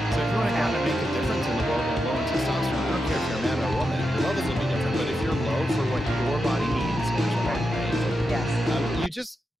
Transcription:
Already playing: distorted electric guitar G#2, overdriven electric guitar G#3 C4 D#4
0.09 picked electric bass A#1, distorted electric guitar A#2 F3 A#3, overdriven electric guitar A#2 F3 A#3 D4, lead electric guitar D4 D5, kick, crash
0.30 picked electric bass A#1, lead electric guitar A#3 A#4, crash
0.48 picked electric bass A#1, lead electric guitar A#3 A#4, crash
0.65 picked electric bass D#2, distorted electric guitar A#2 F3 A#3, crash
0.74 lead electric guitar C4 C5
0.84 picked electric bass F1, overdriven electric guitar F2 C3 F3 A3 C4, distorted electric guitar F2 C3 F3, snare, crash
1.03 picked electric bass F1, lead electric guitar D4 D5, crash
1.23 picked electric bass F1, lead electric guitar C4 C5, kick, crash
1.38 picked electric bass D2, distorted electric guitar F2 C3 F3, lead electric guitar D5, crash
1.42 lead electric guitar D4
1.57 picked electric bass D#2, distorted electric guitar D#3 A#3 D#4, overdriven electric guitar D#3 G3, lead electric guitar D#4 D#5, kick, crash
1.61 overdriven electric guitar A#3 D#4
1.78 picked electric bass D#2, crash
1.96 picked electric bass D#2, kick, crash
2.13 picked electric bass D#2, distorted electric guitar D#3 A#3 D#4, lead electric guitar E4 E5, crash
2.30 distorted electric guitar C3 G3 C4, overdriven electric guitar C3 G3 A#3
2.34 picked electric bass C2, overdriven electric guitar E4, snare, crash
2.52 picked electric bass C2, crash
2.71 picked electric bass C2, snare
2.87 picked electric bass C2, distorted electric guitar C3 G3 C4, snare
3.05 picked electric bass F1, distorted electric guitar F2 C3 F3, overdriven electric guitar F2 C3 F3 A3, kick, crash
3.10 overdriven electric guitar C4
3.24 distorted electric guitar F2 C3, crash
3.44 picked electric bass F1, distorted electric guitar F2 C3, snare, crash
3.61 picked electric bass F1, distorted electric guitar F2 C3, lead electric guitar A5, crash
3.72 kick
3.80 picked electric bass F1, distorted electric guitar F2 C3, lead electric guitar G5, kick, crash
3.99 picked electric bass F1, distorted electric guitar F2 C3, overdriven electric guitar C3 F3 A3 C4, crash
4.03 overdriven electric guitar F2, lead electric guitar F5
4.16 distorted electric guitar F2 C3, overdriven electric guitar F2 C3 F3 A3, picked electric bass F2, snare, crash
4.21 overdriven electric guitar C4, lead electric guitar G5
4.36 distorted electric guitar F2 C3, lead electric guitar F5, crash
4.48 kick
4.54 picked electric bass F1, distorted electric guitar F2 C3, overdriven electric guitar F2 C3 F3 A3 C4, lead electric guitar D5, kick, crash
4.73 picked electric bass F1, distorted electric guitar F2 C3, lead electric guitar A4, crash
4.92 picked electric bass F1, distorted electric guitar F2 C3, snare, crash
5.10 picked electric bass F1, distorted electric guitar F2 C3, crash
5.22 kick
5.28 distorted electric guitar F2 C3, kick, crash
5.32 picked electric bass F1
5.48 picked electric bass F1, distorted electric guitar F2 C3, overdriven electric guitar C3 F3 A3 C4, crash
5.52 overdriven electric guitar F2
5.65 overdriven electric guitar F2 C3 F3 A3 C4, distorted electric guitar F2 C3
5.69 picked electric bass A1, snare, crash
5.85 distorted electric guitar F2 C3, crash
5.97 kick
6.03 picked electric bass A#1, overdriven electric guitar A#2 F3 A#3 D4, distorted electric guitar A#2 F3 A#3, kick, crash
6.23 distorted electric guitar A#2 F3, crash
6.42 picked electric bass A#1, distorted electric guitar A#2 F3, snare, crash
6.60 picked electric bass A#1, distorted electric guitar A#2 F3, lead electric guitar C6, crash
6.72 kick
6.78 picked electric bass A#1, distorted electric guitar A#2 F3, lead electric guitar B5, kick, crash
6.96 picked electric bass A#1, distorted electric guitar A#2 F3, overdriven electric guitar F3 A#3 D4, lead electric guitar A#5, crash
7.00 overdriven electric guitar A#2
7.15 overdriven electric guitar A#2 F3 A#3 D4, distorted electric guitar A#2 F3, picked electric bass A#2, lead electric guitar G#5, snare, crash
7.34 distorted electric guitar A#2 F3, lead electric guitar A#5, crash
7.46 kick
7.53 picked electric bass A#1, overdriven electric guitar A#2 F3 A#3, distorted electric guitar A#2 F3, lead electric guitar G#5, kick, crash
7.57 overdriven electric guitar D4
7.72 picked electric bass A#1, distorted electric guitar A#2 F3, lead electric guitar F5, crash
7.89 picked electric bass A#1, distorted electric guitar A#2 F3, lead electric guitar C5, snare, crash
8.09 picked electric bass A#1, distorted electric guitar A#2 F3, lead electric guitar A#4, crash
8.20 kick
8.29 picked electric bass A#1, distorted electric guitar A#2 F3, kick, crash
8.46 picked electric bass A#1, distorted electric guitar A#2 F3, overdriven electric guitar A#2 F3 A#3 D4, crash
8.64 picked electric bass A#1, overdriven electric guitar A#2 F3 A#3, distorted electric guitar A#2 F3, snare, crash
8.69 overdriven electric guitar D4
8.84 distorted electric guitar A#2 F3, crash
8.95 kick
9.01 overdriven electric guitar F2 C3 F3 A3, distorted electric guitar F2 C3 F3

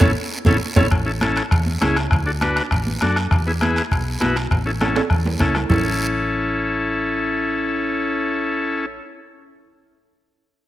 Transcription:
0.00 fingered electric bass A1, transistor combo organ C#4 E4 A4, resonator guitar played with a steel bar E4 A4 C#5, bombo low, high conga, high timbale, long guiro
0.45 fingered electric bass A1, transistor combo organ C#4 E4 A4, resonator guitar played with a steel bar E4 A4 C#5, bombo low, high conga, high timbale, long guiro
0.76 fingered electric bass A1, transistor combo organ C#4 E4 A4, resonator guitar played with a steel bar E4 A4 C#5, bombo low, high conga, high timbale, long guiro
0.91 fingered electric bass A1, bombo low, bombo rim, high timbale, long guiro
1.06 transistor combo organ C#4 E4 A4
1.21 transistor combo organ C#4 E4 A4, bombo rim, high conga, high timbale, short guiro
1.36 bombo rim, high timbale, short guiro
1.51 fingered electric bass E2, bombo low, bombo rim, high timbale, long guiro
1.66 high conga
1.81 fingered electric bass C#2, transistor combo organ C#4 E4 G#4, bombo rim, high conga, high timbale, low timbale, short guiro
1.96 bombo rim, high timbale, short guiro
2.11 fingered electric bass D2, bombo low, bombo rim, high timbale, long guiro
2.26 transistor combo organ D4 F#4 A4
2.41 transistor combo organ D4 F#4 B4, bombo rim, high conga, high timbale, short guiro
2.56 bombo rim, high timbale, short guiro
2.71 fingered electric bass A1, bombo low, bombo rim, high timbale, long guiro
2.87 high conga
3.01 fingered electric bass F#2, transistor combo organ D4 F#4 A4, bombo rim, high conga, high timbale, short guiro
3.16 bombo rim, high timbale, short guiro
3.31 fingered electric bass E2, bombo low, bombo rim, high timbale, long guiro
3.47 transistor combo organ B3 E4 G#4
3.61 transistor combo organ B3 E4 G#4, bombo rim, high conga, high timbale, short guiro
3.76 bombo rim, high timbale, short guiro
3.91 fingered electric bass B1, bombo low, bombo rim, high timbale, long guiro
4.20 fingered electric bass B1, transistor combo organ B3 E4 F#4, bombo rim, high conga, high timbale, low timbale, short guiro
4.36 bombo rim, high timbale, short guiro
4.51 fingered electric bass A1, bombo low, bombo rim, high timbale, long guiro
4.66 transistor combo organ C#4 E4 A4
4.80 transistor combo organ C#4 E4 A4, bombo rim, high conga, high timbale, short guiro
4.96 bombo rim, high timbale, short guiro
5.10 fingered electric bass E2, bombo low, bombo rim, long guiro
5.25 high conga, low timbale
5.39 fingered electric bass C#2, transistor combo organ C#4 E4 A4, bombo low, bombo rim, high conga, short guiro
5.55 bombo rim, low timbale, short guiro
5.69 fingered electric bass A1, transistor combo organ C#4 E4 A4, bombo low, low conga, low timbale, long guiro

